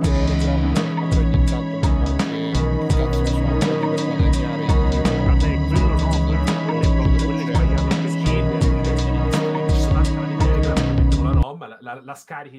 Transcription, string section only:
0, 0, Header, 1, 2, 480
1, 0, Start_track
1, 0, Key_signature, 4, "minor"
1, 0, Tempo, 714286
1, 29, Time_signature, 4, 2, 24, 8
1, 7678, End_track
2, 0, Start_track
2, 0, Title_t, "String section"
2, 0, Program_c, 0, 48
2, 29, Note_on_c, 0, 52, 77
2, 29, Note_on_c, 0, 73, 75
2, 30, Note_on_c, 0, 83, 82
2, 1692, Note_off_c, 0, 52, 0
2, 1692, Note_off_c, 0, 73, 0
2, 1707, Note_on_c, 0, 73, 69
2, 1708, Note_on_c, 0, 63, 75
2, 3847, Note_off_c, 0, 63, 0
2, 3847, Note_off_c, 0, 73, 0
2, 3856, Note_on_c, 0, 52, 76
2, 3856, Note_on_c, 0, 73, 74
2, 5526, Note_off_c, 0, 52, 0
2, 5526, Note_off_c, 0, 73, 0
2, 5551, Note_on_c, 0, 63, 76
2, 5552, Note_on_c, 0, 73, 72
2, 7678, Note_off_c, 0, 63, 0
2, 7678, Note_off_c, 0, 73, 0
2, 7678, Note_off_c, 0, 83, 0
2, 7678, End_track
0, 0, End_of_file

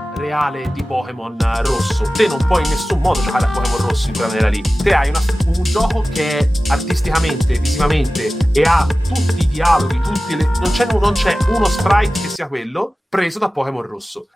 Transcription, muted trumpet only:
0, 0, Header, 1, 2, 480
1, 0, Start_track
1, 0, Key_signature, -2, "minor"
1, 0, Tempo, 500000
1, 1346, Time_signature, 4, 2, 24, 8
1, 11864, End_track
2, 0, Start_track
2, 0, Title_t, "Muted trumpet"
2, 0, Program_c, 0, 59
2, 0, Note_on_c, 0, 65, 99
2, 828, Note_off_c, 0, 65, 0
2, 1588, Note_on_c, 0, 72, 101
2, 1828, Note_on_c, 0, 70, 100
2, 1842, Note_off_c, 0, 72, 0
2, 2302, Note_off_c, 0, 70, 0
2, 2308, Note_on_c, 0, 70, 96
2, 2753, Note_off_c, 0, 70, 0
2, 3025, Note_on_c, 0, 67, 121
2, 3947, Note_off_c, 0, 67, 0
2, 9265, Note_on_c, 0, 72, 108
2, 9489, Note_off_c, 0, 72, 0
2, 9505, Note_on_c, 0, 70, 101
2, 9952, Note_off_c, 0, 70, 0
2, 9985, Note_on_c, 0, 70, 96
2, 10432, Note_off_c, 0, 70, 0
2, 10646, Note_on_c, 0, 74, 86
2, 10707, Note_on_c, 0, 72, 124
2, 10721, Note_off_c, 0, 74, 0
2, 11666, Note_off_c, 0, 72, 0
2, 11864, End_track
0, 0, End_of_file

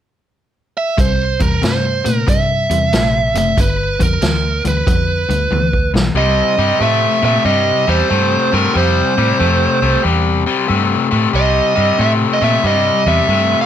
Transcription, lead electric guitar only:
0, 0, Header, 1, 2, 480
1, 0, Start_track
1, 0, Tempo, 647948
1, 729, Time_signature, 4, 2, 24, 8
1, 10113, End_track
2, 0, Start_track
2, 0, Title_t, "Lead electric guitar"
2, 0, Program_c, 0, 29
2, 574, Note_on_c, 0, 76, 81
2, 722, Note_off_c, 0, 76, 0
2, 743, Note_on_c, 0, 72, 76
2, 1049, Note_off_c, 0, 72, 0
2, 1051, Note_on_c, 0, 70, 71
2, 1201, Note_off_c, 0, 70, 0
2, 1224, Note_on_c, 0, 72, 76
2, 1594, Note_off_c, 0, 72, 0
2, 1594, Note_on_c, 0, 70, 76
2, 1695, Note_off_c, 0, 70, 0
2, 1698, Note_on_c, 0, 76, 87
2, 2493, Note_off_c, 0, 76, 0
2, 2502, Note_on_c, 0, 76, 81
2, 2662, Note_off_c, 0, 76, 0
2, 2668, Note_on_c, 0, 71, 80
2, 2981, Note_off_c, 0, 71, 0
2, 2984, Note_on_c, 0, 70, 76
2, 3424, Note_off_c, 0, 70, 0
2, 3465, Note_on_c, 0, 71, 66
2, 4384, Note_off_c, 0, 71, 0
2, 4574, Note_on_c, 0, 75, 96
2, 5055, Note_off_c, 0, 75, 0
2, 5058, Note_on_c, 0, 76, 91
2, 5347, Note_off_c, 0, 76, 0
2, 5373, Note_on_c, 0, 76, 97
2, 5521, Note_off_c, 0, 76, 0
2, 5524, Note_on_c, 0, 75, 92
2, 5848, Note_on_c, 0, 72, 85
2, 5851, Note_off_c, 0, 75, 0
2, 6328, Note_off_c, 0, 72, 0
2, 6331, Note_on_c, 0, 70, 75
2, 6496, Note_off_c, 0, 70, 0
2, 6499, Note_on_c, 0, 72, 83
2, 7423, Note_off_c, 0, 72, 0
2, 8413, Note_on_c, 0, 75, 80
2, 8895, Note_off_c, 0, 75, 0
2, 8898, Note_on_c, 0, 76, 81
2, 8963, Note_off_c, 0, 76, 0
2, 9139, Note_on_c, 0, 75, 61
2, 9204, Note_off_c, 0, 75, 0
2, 9217, Note_on_c, 0, 76, 80
2, 9378, Note_off_c, 0, 76, 0
2, 9385, Note_on_c, 0, 75, 92
2, 9688, Note_off_c, 0, 75, 0
2, 9690, Note_on_c, 0, 76, 86
2, 10068, Note_off_c, 0, 76, 0
2, 10085, Note_on_c, 0, 77, 71
2, 10113, Note_off_c, 0, 77, 0
2, 10113, End_track
0, 0, End_of_file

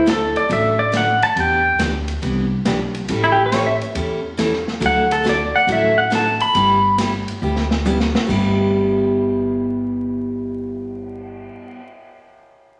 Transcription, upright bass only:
0, 0, Header, 1, 2, 480
1, 0, Start_track
1, 0, Key_signature, 1, "major"
1, 0, Tempo, 432900
1, 1512, Time_signature, 4, 2, 24, 8
1, 14183, End_track
2, 0, Start_track
2, 0, Title_t, "Upright bass"
2, 0, Program_c, 0, 32
2, 0, Note_on_c, 0, 38, 99
2, 360, Note_off_c, 0, 38, 0
2, 548, Note_on_c, 0, 33, 90
2, 1317, Note_off_c, 0, 33, 0
2, 1508, Note_on_c, 0, 40, 87
2, 1893, Note_off_c, 0, 40, 0
2, 1984, Note_on_c, 0, 38, 82
2, 2394, Note_off_c, 0, 38, 0
2, 2470, Note_on_c, 0, 36, 82
2, 2877, Note_off_c, 0, 36, 0
2, 2951, Note_on_c, 0, 35, 81
2, 3357, Note_off_c, 0, 35, 0
2, 3427, Note_on_c, 0, 33, 89
2, 4194, Note_off_c, 0, 33, 0
2, 4378, Note_on_c, 0, 40, 82
2, 5148, Note_off_c, 0, 40, 0
2, 5327, Note_on_c, 0, 38, 96
2, 6102, Note_off_c, 0, 38, 0
2, 6287, Note_on_c, 0, 33, 81
2, 7062, Note_off_c, 0, 33, 0
2, 7261, Note_on_c, 0, 31, 93
2, 8031, Note_off_c, 0, 31, 0
2, 8226, Note_on_c, 0, 38, 93
2, 8994, Note_off_c, 0, 38, 0
2, 9193, Note_on_c, 0, 31, 97
2, 12730, Note_off_c, 0, 31, 0
2, 14183, End_track
0, 0, End_of_file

